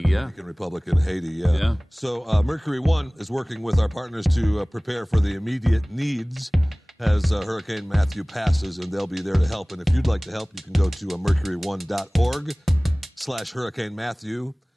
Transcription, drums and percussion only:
0.05 kick loud
0.05 closed hi-hat medium
0.23 closed hi-hat medium
0.40 closed hi-hat medium
0.58 closed hi-hat medium
0.75 closed hi-hat medium
0.93 kick medium
0.93 closed hi-hat medium
1.02 closed hi-hat soft
1.10 closed hi-hat medium
1.28 closed hi-hat medium
1.45 kick loud
1.45 closed hi-hat medium
1.63 kick medium
1.63 closed hi-hat medium
1.80 closed hi-hat medium
1.98 closed hi-hat medium
2.15 closed hi-hat medium
2.24 closed hi-hat soft
2.33 kick medium
2.33 closed hi-hat medium
2.42 closed hi-hat soft
2.50 closed hi-hat medium
2.68 closed hi-hat medium
2.77 closed hi-hat soft
2.85 kick loud
2.85 closed hi-hat medium
3.03 closed hi-hat medium
3.21 closed hi-hat medium
3.38 closed hi-hat medium
3.56 closed hi-hat medium
3.73 kick medium
3.73 closed hi-hat medium
3.82 closed hi-hat soft
3.91 closed hi-hat medium
4.08 closed hi-hat medium
4.26 kick loud
4.26 closed hi-hat medium
4.43 kick medium
4.43 closed hi-hat medium
4.61 closed hi-hat medium
4.79 closed hi-hat medium
4.96 closed hi-hat medium
5.14 kick loud
5.14 closed hi-hat medium
5.23 closed hi-hat soft
5.31 closed hi-hat medium
5.49 closed hi-hat medium
5.66 kick loud
5.66 closed hi-hat medium
5.84 closed hi-hat medium
6.01 closed hi-hat medium
6.19 closed hi-hat medium
6.36 closed hi-hat medium
6.54 kick loud
6.54 closed hi-hat medium
6.63 closed hi-hat soft
6.72 closed hi-hat medium
6.89 closed hi-hat medium
7.07 kick loud
7.07 closed hi-hat medium
7.24 kick medium
7.24 closed hi-hat medium
7.42 closed hi-hat medium
7.59 closed hi-hat medium
7.77 closed hi-hat medium
7.94 kick loud
7.94 closed hi-hat medium
8.03 closed hi-hat soft
8.12 closed hi-hat medium
8.29 closed hi-hat medium
8.47 kick loud
8.47 closed hi-hat medium
8.64 closed hi-hat medium
8.82 closed hi-hat medium
9.00 closed hi-hat medium
9.17 closed hi-hat medium
9.35 kick medium
9.35 closed hi-hat medium
9.44 closed hi-hat soft
9.52 closed hi-hat medium
9.70 closed hi-hat medium
9.87 kick loud
9.87 closed hi-hat medium
10.05 kick medium
10.05 closed hi-hat medium
10.22 closed hi-hat medium
10.40 closed hi-hat medium
10.57 closed hi-hat medium
10.75 kick medium
10.75 closed hi-hat medium
10.84 closed hi-hat soft
10.93 closed hi-hat medium
11.10 closed hi-hat medium
11.28 kick loud
11.28 closed hi-hat medium
11.45 closed hi-hat medium
11.63 closed hi-hat medium
11.80 closed hi-hat medium
11.98 closed hi-hat medium
12.15 kick medium
12.15 closed hi-hat medium
12.25 closed hi-hat soft
12.33 closed hi-hat medium
12.50 closed hi-hat medium
12.68 kick loud
12.68 closed hi-hat medium
12.85 kick medium
12.85 closed hi-hat medium
13.03 closed hi-hat medium
13.21 closed hi-hat medium
13.38 closed hi-hat medium

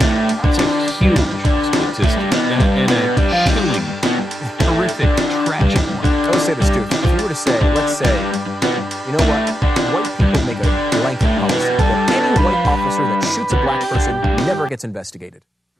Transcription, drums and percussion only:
0.00 kick loud
0.00 snare loud
0.00 ride loud
0.29 ride medium
0.44 kick loud
0.59 snare loud
0.59 ride loud
0.88 ride medium
1.01 kick loud
1.16 kick loud
1.16 snare loud
1.16 ride loud
1.45 kick loud
1.45 ride medium
1.73 snare loud
1.73 ride loud
2.02 kick loud
2.02 ride medium
2.32 snare loud
2.32 ride loud
2.60 kick loud
2.60 ride medium
2.88 snare loud
2.88 ride medium
3.17 kick loud
3.17 ride medium
3.46 kick loud
3.46 snare loud
3.46 crash loud
3.74 ride medium
4.03 snare loud
4.03 ride loud
4.31 ride medium
4.60 kick loud
4.60 snare loud
4.60 ride loud
4.89 ride medium
5.03 kick loud
5.17 snare loud
5.17 ride loud
5.46 ride medium
5.61 kick loud
5.76 kick loud
5.76 snare loud
5.76 ride loud
6.04 kick loud
6.04 ride medium
6.33 snare loud
6.33 ride loud
6.62 kick loud
6.62 ride medium
6.91 snare loud
6.91 ride loud
7.05 kick loud
7.19 ride medium
7.47 snare loud
7.47 ride medium
7.61 kick loud
7.76 ride medium
8.05 kick loud
8.05 snare loud
8.05 ride loud
8.34 ride medium
8.62 snare loud
8.62 ride medium
8.91 ride medium
9.19 kick loud
9.19 snare loud
9.19 ride loud
9.47 ride medium
9.62 kick medium
9.76 snare loud
9.76 ride medium
10.05 ride medium
10.20 kick loud
10.34 kick medium
10.34 snare loud
10.34 ride loud
10.63 kick medium
10.63 ride medium
10.92 snare loud
10.92 ride loud
11.21 kick loud
11.21 ride medium
11.49 snare loud
11.49 ride loud
11.79 kick loud
11.79 ride medium
12.08 snare loud
12.08 ride loud
12.36 kick loud
12.36 ride medium
12.65 kick loud
12.65 open hi-hat medium
13.23 snare loud
13.23 open hi-hat medium
13.52 kick loud
13.81 open hi-hat medium
13.95 kick loud
14.24 kick medium
14.38 snare loud
14.38 open hi-hat medium

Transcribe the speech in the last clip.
That's a huge statistic and a chilling, horrific, tragic one. I always say this too. If you, if you were to say, let's say, you know what, white people make a blanket policy that any white officer that shoots a black person never gets investigated.